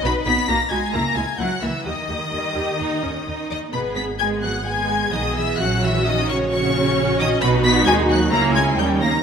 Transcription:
X:1
M:4/4
L:1/8
Q:1/4=130
K:G#m
V:1 name="Violin section"
b b' a' g' a' g' f' e' | d'6- d' d' | b b' g' f' g'2 d' e' | f' e' d' c' c'3 d' |
b b' g' f' a' g' =g' a' |]
V:2 name="Violin section"
B b a g a g f e | d6- d d | B b g f g2 d e | f e d c c3 d |
B b g f a g =g a |]
V:3 name="Viola section"
[DF] [DF] [DF] [DF] [A,E] [A,E] [A,E] [A,E] | [A,=G] [A,G] =G, G D C D2 | [B,G]2 [B,G]2 [B,G]2 [B,G]2 | [CF]4 [CF]4 |
[DF]4 [CE]2 [CD]2 |]
V:4 name="Cello section" clef=bass
B,, B, A, G, A, G, F, E, | D,6- D, D, | B,, B, G, F, G,2 D, E, | F, E, D, C, C,3 D, |
B,, B, G, F, A, G, =G, A, |]
V:5 name="Double bass section" clef=bass
B,,, B,,, B,,, B,,, C,, C,, C,, C,, | D,, D,, D,, D,, D,, D,, D,, D,, | G,,,6 B,,,2 | A,,,8 |
B,,,2 D,,2 C,,2 D,,2 |]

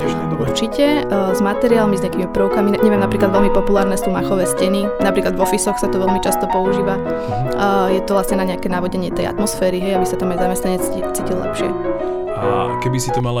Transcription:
X:1
M:4/4
L:1/8
Q:"Swing" 1/4=145
K:E
V:1 name="Grand piano"
[EG]2 [Gc] [Bd]2 [Ac] [GB] [Ac] | [GB]3 [GB] [FA] [GB]2 [EG] | [K:B] [GB]2 [Bd] [c^e]2 [Bd] [Gc] [Bd] | [ce]2 [fa] [fb]2 [fa] [eg] [fa] |
[GB]2 [Be] [df] [Be] [GB] [Ac] [Bd] | [Ac]4- [Ac] [Ae]2 [Fd] | [Af] [Ge] [Bf] [Fd] [Ec] [Fd]2 [Ge] | [Fd] [Ec] [Fd] [Ge] [DB] [db]2 [Bg] |]
V:2 name="Grand piano" clef=bass
[E,,G,]2 [G,B,E]2 [B,,D]2 [G,B,C]2 | [E,,G,]2 [G,B,E]2 B,,2 [A,,,A,,]2 | [K:B] [G,,B,]2 [G,B,D]2 [C,^E]2 [G,B,C]2 | [F,,A,]2 [F,A,C]2 [B,,D]2 [F,B,D]2 |
[E,,G,]2 [G,B,E]2 B,,2 [G,B,E]2 | [F,,A,]2 [G,,,G,,]2 [A,,,A,,]2 [C,,C,]2 | [B,,,B,,]2 [F,B,D]2 [F,,,F,,]2 [=A,,,=A,,]2 | [A,,,A,,]2 [F,CE]2 [B,,,B,,]2 [F,D]2 |]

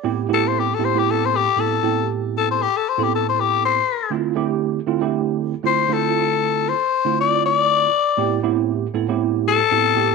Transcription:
X:1
M:4/4
L:1/16
Q:"Swing 16ths" 1/4=118
K:Am
V:1 name="Tenor saxophone"
z2 A c G A c G A c G2 A4 | z2 A c G A c G A c G2 c4 | z12 c2 A2- | A4 c4 d2 d6- |
d2 z8 A6 |]
V:2 name="Tine electric piano"
[A,,B,CEG]2 [A,,B,CEG]3 z [A,,B,CEG] [A,,B,CEG]4 z [A,,B,CEA]2 [A,,B,CEG]2- | [A,,B,CEG]4 z3 [A,,B,CEA]6 z3 | [D,A,CEF]2 [D,A,CEG]3 z [D,A,CEF] [D,A,CEG]4 z [D,A,CEF]2 [D,A,CEF]2- | [D,A,CEF]4 z3 [D,A,CEF]6 z3 |
[A,,B,CEG]2 [A,,B,CEG]3 z [A,,B,CEA] [A,,B,CEG]4 z [A,,B,CEG]2 [A,,B,CEG]2 |]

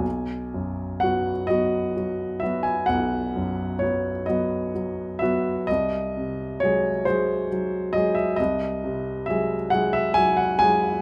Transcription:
X:1
M:12/8
L:1/16
Q:3/8=44
K:G#m
V:1 name="Grand piano"
g4 f2 d4 e g f4 c2 d4 e2 | d4 c2 ^B4 d e d4 e2 f e g f g2 |]
V:2 name="Grand piano" clef=bass
B,,,2 F,,2 [F,B,F]2 [F,B,F]2 F,2 [F,B,F]2 B,,,2 F,,2 [F,B,F]2 [F,B,F]2 F,2 [F,B,F]2 | ^B,,,2 ^B,,2 [F,G,G]2 [F,G,G]2 F,2 [F,G,G]2 B,,,2 B,,2 [F,G,G]2 [F,G,G]2 F,2 [F,G,G]2 |]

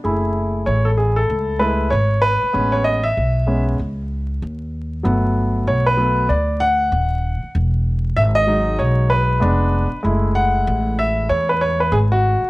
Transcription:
X:1
M:4/4
L:1/16
Q:"Swing 16ths" 1/4=96
K:F#dor
V:1 name="Grand piano"
z4 c A G A3 B2 c2 B2- | B c d e4 z8 z | z4 c B3 =d2 f6 | z4 e d3 c2 B6 |
z2 f4 e2 c B c B G F3 |]
V:2 name="Grand piano"
[A,EG]8- [A,EG]2 [G,A,E]2 z4 | [G,B,C]2 z4 [G,B,C]2 z8 | [F,A,B,]6 [F,A,B,]2 z8 | z6 [F,G,D]6 [_A,_C=D]2 z2 |
[G,A,E]16 |]
V:3 name="Upright bass" clef=bass
F,,,4 A,,,4 C,,4 G,,,3 z | A,,,4 B,,,4 C,,4 D,,4 | =G,,,4 B,,,4 =D,,4 ^D,,,3 z | E,,,4 G,,,4 B,,,4 =F,,,3 z |
F,,,4 A,,,4 E,,4 G,,,3 z |]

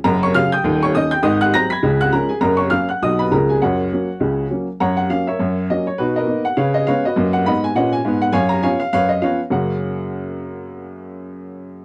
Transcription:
X:1
M:4/4
L:1/8
Q:"Swing" 1/4=202
K:F#
V:1 name="Upright piano"
[Aa] [cc'] [ee'] [=gd'=g']2 [cc'] [dd'] [gg'] | [dd'] [ff'] [aa'] [bg'b']2 [ff'] [Aa] [Gg] | [Aa] [cc'] [ee'] [ff'] [dd'] [Bb] [Aa] [Gg] | [Fcf]6 z2 |
[cfa] f e [Ac=e]3 d c | [DFB] [ABd]2 f [Bce] d [Bce] [FBd]- | [FBd] f [dfb] g [Bdf] g2 f | [ceg] a [ceg] e [Bce] d [Bce] z |
[F,,C,A,CFAf]8- | [F,,C,A,CFAf]8 |]
V:2 name="Upright piano" clef=bass
[F,,,F,,]2 [C,F,C]2 [D,,,D,,]2 [D,A,C]2 | [G,,,G,,]2 [F,G,^B,]2 [C,,C,]2 [E,G,C]2 | [F,,,F,,]2 [F,A,C]2 [B,,,B,,F,B,D]2 [C,,C,E,G,C]2 | [F,,,F,,]2 [F,A,C]2 [C,,C,]2 [F,A,C]2 |
F,,2 [F,A,C]2 F,,2 [F,A,C]2 | B,,2 [A,B,D]2 C,2 [G,B,C]2 | [F,,A,]2 [G,,B,]2 [A,,C]2 [G,,B,]2 | F,,2 [E,B,C]2 F,,2 [E,B,C]2 |
z8 | z8 |]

